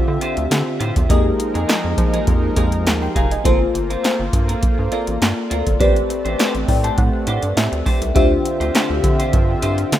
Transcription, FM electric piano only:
0, 0, Header, 1, 2, 480
1, 0, Start_track
1, 0, Key_signature, -1, "minor"
1, 0, Tempo, 588235
1, 898, Time_signature, 4, 2, 24, 8
1, 8155, End_track
2, 0, Start_track
2, 0, Title_t, "FM electric piano"
2, 0, Program_c, 0, 5
2, 0, Note_on_c, 0, 60, 69
2, 0, Note_on_c, 0, 65, 69
2, 0, Note_on_c, 0, 67, 67
2, 0, Note_on_c, 0, 76, 86
2, 862, Note_off_c, 0, 60, 0
2, 864, Note_off_c, 0, 65, 0
2, 866, Note_off_c, 0, 67, 0
2, 868, Note_off_c, 0, 76, 0
2, 891, Note_on_c, 0, 58, 75
2, 895, Note_on_c, 0, 67, 69
2, 898, Note_on_c, 0, 68, 68
2, 904, Note_on_c, 0, 75, 85
2, 2070, Note_off_c, 0, 58, 0
2, 2072, Note_off_c, 0, 67, 0
2, 2074, Note_off_c, 0, 68, 0
2, 2076, Note_off_c, 0, 75, 0
2, 2093, Note_on_c, 0, 58, 63
2, 2097, Note_on_c, 0, 67, 54
2, 2098, Note_on_c, 0, 68, 54
2, 2100, Note_on_c, 0, 75, 68
2, 2339, Note_off_c, 0, 75, 0
2, 2464, Note_on_c, 0, 84, 63
2, 2468, Note_on_c, 0, 79, 56
2, 2571, Note_off_c, 0, 84, 0
2, 2573, Note_off_c, 0, 79, 0
2, 2575, Note_on_c, 0, 82, 69
2, 2580, Note_on_c, 0, 77, 57
2, 2697, Note_off_c, 0, 82, 0
2, 2700, Note_off_c, 0, 77, 0
2, 2702, Note_on_c, 0, 80, 61
2, 2707, Note_on_c, 0, 75, 52
2, 2798, Note_off_c, 0, 58, 0
2, 2808, Note_on_c, 0, 58, 76
2, 2813, Note_on_c, 0, 65, 72
2, 2817, Note_off_c, 0, 67, 0
2, 2817, Note_on_c, 0, 69, 70
2, 2818, Note_off_c, 0, 68, 0
2, 2822, Note_on_c, 0, 72, 81
2, 2931, Note_off_c, 0, 80, 0
2, 2934, Note_off_c, 0, 75, 0
2, 3989, Note_off_c, 0, 58, 0
2, 3991, Note_off_c, 0, 65, 0
2, 3993, Note_off_c, 0, 69, 0
2, 3996, Note_off_c, 0, 72, 0
2, 4012, Note_on_c, 0, 58, 63
2, 4015, Note_on_c, 0, 65, 55
2, 4018, Note_on_c, 0, 69, 54
2, 4019, Note_on_c, 0, 74, 64
2, 4731, Note_on_c, 0, 60, 73
2, 4734, Note_off_c, 0, 74, 0
2, 4735, Note_off_c, 0, 58, 0
2, 4735, Note_on_c, 0, 67, 64
2, 4736, Note_off_c, 0, 65, 0
2, 4737, Note_off_c, 0, 69, 0
2, 4741, Note_on_c, 0, 71, 67
2, 4744, Note_on_c, 0, 74, 87
2, 5457, Note_on_c, 0, 79, 71
2, 5576, Note_off_c, 0, 79, 0
2, 5583, Note_on_c, 0, 81, 68
2, 5688, Note_off_c, 0, 81, 0
2, 5697, Note_on_c, 0, 78, 70
2, 6144, Note_off_c, 0, 78, 0
2, 6175, Note_on_c, 0, 76, 73
2, 6622, Note_off_c, 0, 60, 0
2, 6624, Note_off_c, 0, 67, 0
2, 6624, Note_off_c, 0, 76, 0
2, 6626, Note_off_c, 0, 71, 0
2, 6628, Note_off_c, 0, 74, 0
2, 6647, Note_on_c, 0, 62, 75
2, 6651, Note_on_c, 0, 65, 74
2, 6655, Note_on_c, 0, 67, 73
2, 6658, Note_on_c, 0, 72, 71
2, 6661, Note_on_c, 0, 76, 85
2, 7828, Note_off_c, 0, 62, 0
2, 7830, Note_off_c, 0, 65, 0
2, 7832, Note_off_c, 0, 67, 0
2, 7834, Note_off_c, 0, 72, 0
2, 7835, Note_off_c, 0, 76, 0
2, 7852, Note_on_c, 0, 62, 56
2, 7855, Note_on_c, 0, 64, 41
2, 7855, Note_on_c, 0, 67, 55
2, 7858, Note_on_c, 0, 72, 55
2, 7859, Note_on_c, 0, 76, 67
2, 7908, Note_on_c, 0, 65, 53
2, 7912, Note_off_c, 0, 64, 0
2, 8155, Note_off_c, 0, 62, 0
2, 8155, Note_off_c, 0, 65, 0
2, 8155, Note_off_c, 0, 67, 0
2, 8155, Note_off_c, 0, 72, 0
2, 8155, Note_off_c, 0, 76, 0
2, 8155, End_track
0, 0, End_of_file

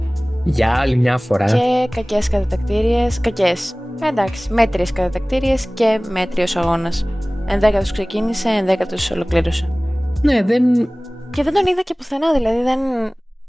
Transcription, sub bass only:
0, 0, Header, 1, 2, 480
1, 0, Start_track
1, 0, Key_signature, 2, "minor"
1, 0, Tempo, 588235
1, 612, Time_signature, 4, 2, 24, 8
1, 9511, End_track
2, 0, Start_track
2, 0, Title_t, "Sub bass"
2, 0, Program_c, 0, 38
2, 0, Note_on_c, 0, 37, 92
2, 592, Note_off_c, 0, 37, 0
2, 610, Note_on_c, 0, 35, 99
2, 735, Note_off_c, 0, 35, 0
2, 1806, Note_on_c, 0, 35, 85
2, 2270, Note_off_c, 0, 35, 0
2, 2287, Note_on_c, 0, 35, 92
2, 2505, Note_off_c, 0, 35, 0
2, 2529, Note_on_c, 0, 35, 101
2, 2654, Note_off_c, 0, 35, 0
2, 3625, Note_on_c, 0, 30, 82
2, 4429, Note_off_c, 0, 30, 0
2, 4450, Note_on_c, 0, 30, 97
2, 4575, Note_off_c, 0, 30, 0
2, 5650, Note_on_c, 0, 30, 90
2, 6112, Note_off_c, 0, 30, 0
2, 6132, Note_on_c, 0, 30, 95
2, 6348, Note_off_c, 0, 30, 0
2, 6372, Note_on_c, 0, 30, 95
2, 6496, Note_off_c, 0, 30, 0
2, 7577, Note_on_c, 0, 37, 96
2, 8275, Note_off_c, 0, 37, 0
2, 8292, Note_on_c, 0, 35, 100
2, 8415, Note_off_c, 0, 35, 0
2, 9511, End_track
0, 0, End_of_file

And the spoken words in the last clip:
Για άλλη μια φορά. Και κακές κατατακτήριες. Κακές. Εντάξει, μέτριες κατατακτήριες και μέτριο αγώνα. Ενδέκατο ξεκίνησε, ενδέκατο ολοκλήρωσε. Ναι, δεν. Και δεν τον είδα και πουθενά, δηλαδή δεν.